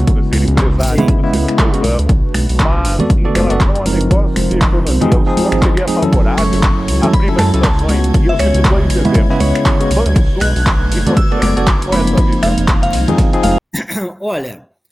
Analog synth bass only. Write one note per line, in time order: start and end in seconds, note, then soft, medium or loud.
0.33 0.45 C#2 medium
0.48 0.85 C#2 medium
0.83 0.95 G#1 medium
1.33 1.46 C#2 medium
1.84 1.96 B1 medium
1.99 2.07 D2 medium
2.09 2.21 B1 loud
2.34 2.47 B1 medium
2.49 2.86 B1 medium
2.85 2.97 F#1 medium
3.35 3.48 F#1 loud
3.50 4.08 F#1 medium
4.36 4.48 F1 medium
4.51 4.88 F1 medium
4.87 4.99 C2 medium
5.52 5.60 G#1 medium
6.13 6.25 F#1 loud
6.38 6.50 F#1 medium
6.53 6.90 F#1 medium
6.88 7.00 C#2 medium
7.39 7.51 F#2 loud
7.54 8.11 C#2 medium
8.40 8.52 C#2 medium
8.54 8.91 C#2 medium
8.90 9.02 G#1 medium
9.40 9.53 C#2 medium
9.91 10.03 B1 medium
10.06 10.14 D2 medium
10.16 10.28 B1 loud
10.41 10.53 B1 medium
10.56 10.93 B1 medium
10.92 11.04 F#1 medium
11.42 11.54 F#1 loud
11.57 12.15 F#1 medium
12.43 12.55 F1 medium
12.58 12.95 F1 medium
12.93 13.06 C2 medium
13.44 13.56 F1 medium